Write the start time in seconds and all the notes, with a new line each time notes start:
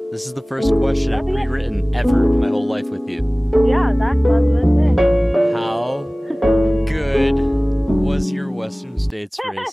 Already playing: A3 D4 F4 A4
0.58 A3
0.63 F#1 C#4
0.67 E4
0.71 G#4
1.21 E1
1.74 G#1
2.04 B3
2.08 A1 C#4
2.12 E4
2.17 G4
2.23 G#4
3.19 G#1
3.53 A1 B3 C#4 G#4 A4
4.11 C#2
4.25 D4 B4
4.62 D2 F3 A3 D4
4.98 A1 F4 C#5
5.34 F4 D5
6.42 F#1 G#3 A3 E4 C#5
7.00 E1
7.14 C#4 G#4
7.52 G#1
7.88 E1 F#3 G#3 D4
8.96 G#1